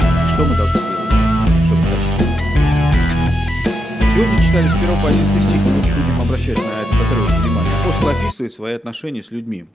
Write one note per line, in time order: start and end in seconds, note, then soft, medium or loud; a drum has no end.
0.01 0.36 E1 loud
0.01 0.36 E2 loud
0.01 1.42 E5 loud
0.01 kick loud
0.01 open hi-hat medium
0.38 0.72 E1 medium
0.38 0.67 E2 medium
0.38 open hi-hat medium
0.74 snare loud
0.74 open hi-hat medium
1.10 1.44 A1 medium
1.10 1.46 A2 loud
1.10 kick loud
1.10 open hi-hat medium
1.46 1.81 E2 loud
1.46 1.82 E3 loud
1.46 kick loud
1.46 open hi-hat medium
1.82 2.16 G1 medium
1.82 2.18 G2 loud
1.82 open hi-hat medium
2.19 2.53 E1 medium
2.19 2.48 E2 medium
2.19 2.37 G#5 loud
2.19 snare loud
2.19 open hi-hat medium
2.38 2.56 B5 loud
2.55 2.90 D2 medium
2.55 2.91 D3 loud
2.55 2.71 G#5 loud
2.55 kick loud
2.55 open hi-hat medium
2.73 2.91 G#5 loud
2.91 3.26 E1 medium
2.91 3.27 E2 loud
2.91 3.11 B5 loud
2.91 kick medium
2.91 open hi-hat medium
3.10 3.26 G#5 loud
3.27 3.62 E1 medium
3.27 3.57 E2 medium
3.27 3.45 G#5 loud
3.27 open hi-hat medium
3.48 3.65 B5 medium
3.65 4.00 G#5 medium
3.65 snare loud
3.65 open hi-hat medium
4.00 4.35 A1 loud
4.00 4.36 A2 loud
4.00 4.72 B5 loud
4.00 kick loud
4.00 open hi-hat medium
4.38 4.71 E2 medium
4.38 4.73 E3 loud
4.38 kick loud
4.38 open hi-hat medium
4.73 5.07 G1 loud
4.73 5.08 G2 loud
4.73 open hi-hat medium
5.09 5.78 G1 loud
5.09 5.81 G2 loud
5.09 snare loud
5.09 open hi-hat medium
5.48 snare medium
5.65 snare medium
5.82 6.17 E1 medium
5.82 6.17 E2 medium
5.82 kick loud
5.82 ride medium
6.18 6.52 E1 medium
6.18 6.48 E2 medium
6.18 ride medium
6.56 7.26 C#5 medium
6.56 snare loud
6.56 ride medium
6.91 7.26 A1 medium
6.91 7.27 A2 loud
6.91 kick loud
6.91 ride medium
7.28 7.62 E2 medium
7.28 7.63 E3 loud
7.28 7.47 E5 medium
7.28 kick loud
7.28 ride medium
7.47 7.82 C#5 medium
7.64 7.98 G1 medium
7.64 7.99 G2 loud
7.64 ride medium
7.84 8.01 C#5 medium
8.00 8.33 E1 medium
8.00 8.29 E2 medium
8.00 8.33 B4 medium
8.00 snare loud
8.00 ride medium